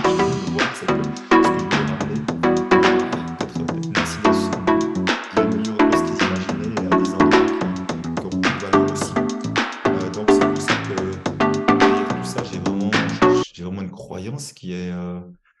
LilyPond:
<<
  \new Staff \with { instrumentName = "Synth pluck" } { \time 4/4 \key e \minor \tempo 4 = 107 <g b e' fis'>16 <g b e' g'>4 r16 <g b e' fis'>8 r16 <g b e' fis'>16 <g b e' fis'>4~ <g b e' fis'>16 r16 | r16 <g b e' fis'>16 r16 <g b e' fis'>16 <g b e' fis'>4. r4 <a d' e' fis'>8 | r16 <a d' e' fis'>4 r16 <a d' e' a'>8 r16 <a d' e' fis'>16 <a d' e' fis'>4~ <a d' e' fis'>16 r16 | r16 <a d' e' fis'>16 r16 <a d' e' fis'>16 <a d' e' fis'>4. r4 <a b d' g'>8 |
r16 <a b d' g'>4 r16 <a b d' g'>8 r16 <a b d' g'>16 <a b d' g'>4~ <a b d' g'>16 r16 | r16 <a b d' g'>16 r16 <a b d' g'>16 <a b d' g'>4. r4 <fis b d' fis'>8 | }
  \new Staff \with { instrumentName = "Fingered electric bass" } { \clef bass \time 4/4 \key e \minor e,8. e,16 r8 d,8 r8 e,8 d,8 d,8 | e,8. fis,16 r8 e,8 r16 e,16 e8 e,8 fis,8~ | fis,8. fis,16 r8 fis,8 r8 e,8 fis,8 e,8 | fis,8. e,16 r8 fis,8 e,16 e,16 r16 fis,16 fis,,16 r16 g,,8~ |
g,,8. a,,16 r8 a,,8 r8 g,,8 a,,8 fis,,8 | g,,8. a,,16 r8 b,,8 r16 g,,16 g,8 a,,8 b,,8 | }
  \new DrumStaff \with { instrumentName = "Drums" } \drummode { \time 4/4 <cymc hh bd>16 hh16 hh16 hh16 <hc hh sn>16 hh16 <hh bd>16 hh16 hh16 hh16 <hh bd>16 hh16 <hc hh sn>16 hh16 <hh bd>16 hh16 | <hh bd>16 hh16 hh16 hh16 <hc hh sn>16 hh16 <hh bd>16 hh16 <hh bd>16 hh16 <hh bd>16 hh16 <hc hh sn>16 hh16 hh16 hh16 | <hh bd>16 hh16 hh16 hh16 <hc hh sn>16 hh16 <hh bd>16 hh16 hh16 hh16 <hh bd>16 hh16 <hc hh sn>16 hh16 <hh bd>16 hh16 | <hh bd>16 hh16 hh16 hh16 <hc hh sn>16 hh16 <hh bd>16 hh16 <hh bd>16 hh16 <hh bd>16 hh16 <hc hh sn>16 hh16 hh16 hh16 |
<hh bd>16 hh16 hh16 hh16 <hc hh sn>16 hh16 <hh bd>16 hh16 hh16 hh16 <hh bd>16 hh16 <hc hh sn>16 hh16 <hh bd>16 hh16 | <hh bd>16 hh16 hh16 hh16 <hc hh sn>16 hh16 <hh bd>16 hh16 <hh bd>16 hh16 <hh bd>16 hh16 <hc hh sn>16 hh16 hh16 hh16 | }
>>